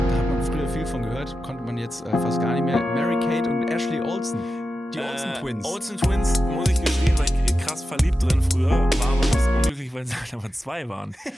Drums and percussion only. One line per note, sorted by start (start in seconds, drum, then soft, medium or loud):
6.04 kick loud
6.04 closed hi-hat medium
6.35 closed hi-hat medium
6.66 kick loud
6.66 closed hi-hat medium
6.76 closed hi-hat medium
6.86 finger snap loud
6.86 snare loud
7.07 kick loud
7.17 closed hi-hat soft
7.27 closed hi-hat medium
7.48 closed hi-hat medium
7.68 closed hi-hat medium
7.99 kick loud
7.99 closed hi-hat medium
8.30 kick loud
8.30 closed hi-hat medium
8.51 closed hi-hat medium
8.92 finger snap loud
8.92 snare loud
8.92 closed hi-hat medium
9.02 closed hi-hat medium
9.23 snare medium
9.33 kick loud
9.33 closed hi-hat medium
9.64 closed hi-hat medium